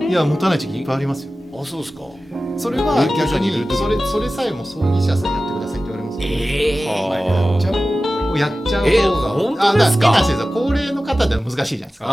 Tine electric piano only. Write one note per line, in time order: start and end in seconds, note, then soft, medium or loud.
0.00 0.13 A3 medium
0.00 0.14 B3 medium
0.00 0.14 C#4 medium
0.00 0.14 E4 medium
0.00 0.15 F#4 medium
0.26 2.28 F3 medium
0.26 2.29 C4 medium
0.26 2.30 C#4 medium
0.32 2.31 D#4 medium
0.32 2.32 G#4 medium
2.31 2.73 F3 medium
2.31 2.74 C4 medium
2.31 2.74 C#4 medium
2.31 2.75 D#4 medium
2.35 2.75 F4 medium
2.74 4.76 F#3 medium
2.74 4.76 A#3 medium
2.74 4.77 C#4 medium
2.80 4.78 F4 medium
2.80 4.79 G#4 loud
4.80 5.21 F#3 medium
4.80 5.22 A#3 medium
4.80 5.22 C#4 medium
4.80 5.23 F4 medium
4.80 5.23 G#4 medium
5.22 7.23 F#3 medium
5.22 7.24 A#3 medium
5.22 7.25 C#4 medium
5.27 7.26 F4 medium
5.27 7.27 G#4 loud
7.27 7.68 F#3 medium
7.27 7.69 A#3 medium
7.27 7.69 C#4 medium
7.27 7.70 F4 medium
7.27 7.70 G#4 medium
7.69 9.71 A3 medium
7.69 9.71 B3 medium
7.69 9.72 C#4 medium
7.75 9.73 E4 medium
7.75 9.74 G#5 loud
9.74 10.16 A3 medium
9.74 10.16 B3 medium
9.74 10.17 C#4 medium
9.74 10.17 E4 medium
9.74 10.18 F#4 medium
10.16 11.39 F3 medium
10.16 11.39 G#3 medium
10.16 11.39 C#4 medium
10.22 11.39 D#4 medium
10.22 11.39 G#4 loud